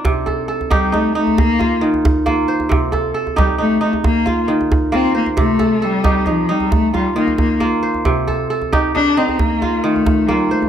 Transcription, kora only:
X:1
M:12/8
L:1/8
Q:3/8=90
K:Cdor
V:1 name="Kora"
[DE] A A G E3 F3 F c- | c A A G E3 F3 F c- | c A A G E3 F3 F c- | c A A G E3 F3 F c |]
V:2 name="Kora"
C,2 z E2 E z2 E,2 B,2 | C,2 z E2 E z2 E,2 B,2 | C,2 z E2 E z2 E,2 B,2 | C,2 z E2 E z2 E,2 B,2 |]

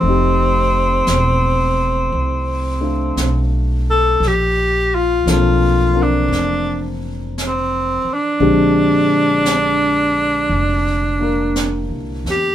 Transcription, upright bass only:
X:1
M:4/4
L:1/8
Q:"Swing" 1/4=57
K:Bb
V:1 name="Upright bass" clef=bass
F,,,2 =E,,,2 C,,2 =B,,,2 | B,,,2 =B,,,2 F,,,3 z | B,,,4 F,,,2- (3F,,, C,, =E,, |]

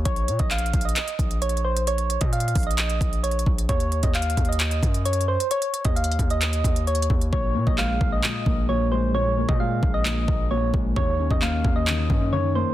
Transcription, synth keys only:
X:1
M:4/4
L:1/16
Q:1/4=132
K:Bbm
V:1 name="Synth keys"
d3 e f3 e4- e d2 c2 | d3 e f3 e4- e d2 z2 | d3 e f3 e4- e d2 c2 | d3 e f3 e4- e d2 z2 |
d3 e f3 e4- e d2 c2 | d3 e f3 e4- e d2 z2 | d3 e f3 e4- e d2 c2 |]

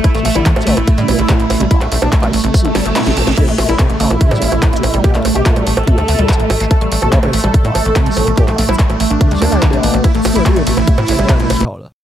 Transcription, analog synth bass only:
X:1
M:4/4
L:1/16
Q:1/4=144
K:none
V:1 name="Analog synth bass" clef=bass
z A,,, A,,, A,,, z A,,, A,,, A,,, z A,, A,,, A,,, z A,,, A,,, A,,, | z _B,,, B,,, B,,, z A,,, A,,, A,,, z G,,, G,,, G,,, z A,,, A,,, A,,, | z A,,, A,,, A,,, z A,,, A,,, A,,, z A,, A,,, A,,, z A,,, A,,, A,,, | z _B,,, B,,, B,,, z A,,, A,,, A,,, z D,, D,, D,, z A,,, A,,, A,,, |
z A,,, A,,, A,,, z A,,, A,,, A,,, z A,, A,,, A,,, z A,,, A,,, A,,, | z _B,,, B,,, B,,, z A,,, A,,, A,,, z D,, D,, D,, z A,,, A,,, A,,, | z A,,, A,,, A,,, z A,,, A,,, A,,, z A,, A,,, A,,, z A,,, A,,, A,,, |]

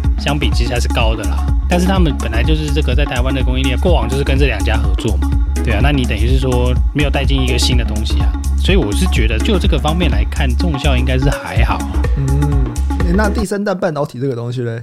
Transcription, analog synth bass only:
X:1
M:4/4
L:1/16
Q:"Swing 16ths" 1/4=125
K:C#m
V:1 name="Analog synth bass" clef=bass
C,,3 C,,3 C,,3 z C,,3 C,,3 | C,,3 C,,3 C,,3 z C,,3 C,,3 | C,,3 C,,3 C,,3 z C,,3 C,,3 | C,,3 C,,3 C,,3 z C,,3 C,,3 |
C,,3 C,,3 C,,3 z C,,3 C,,3 | C,,3 C,,3 C,,3 z C,,3 G,,, z2 | C,,3 C,,3 C,,3 z C,,3 C,,3 |]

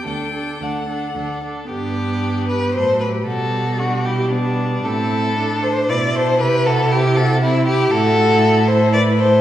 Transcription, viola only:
X:1
M:3/4
L:1/8
Q:1/4=116
K:G
V:1 name="Viola"
D D D D D D | B,4 F,2 | G,4 G,2 | C2 D2 E2 |
E4 E2 | [K:Ador] E6 |]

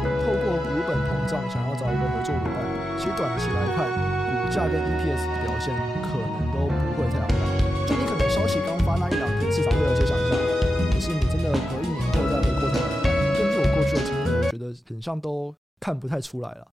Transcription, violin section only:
X:1
M:4/4
L:1/16
Q:"Swing 16ths" 1/4=99
K:F#mix
V:1 name="Violin section"
[Geb]16 | [Afc']12- [Afc']2 [Fda]2- | [Fda]12 [=F=d=a]4 | [cc']12- [cc']2 z2 |
[dd']12 z/2 [Ee]/2 [Ff]/2 [Gg]/2 [Aa]/2 [Bb]/2 [cc']/2 [dd']/2 | [ee']12- [ee']2 z2 |]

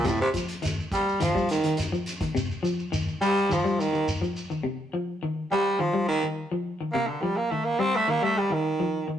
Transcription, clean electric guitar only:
X:1
M:4/4
L:1/16
Q:1/4=105
K:Cdor
V:1 name="Clean electric guitar" clef=bass
C,2 F,2 E,2 z2 E, G,2 E,2 F,2 E, | C,2 F,2 E,2 G,2 E, G,2 E,2 F,2 E, | C,2 F,2 E,2 G,2 E, G,2 E,2 F,2 E, | C,2 F,2 E,2 G,2 E, G,2 E,2 F,2 E, |]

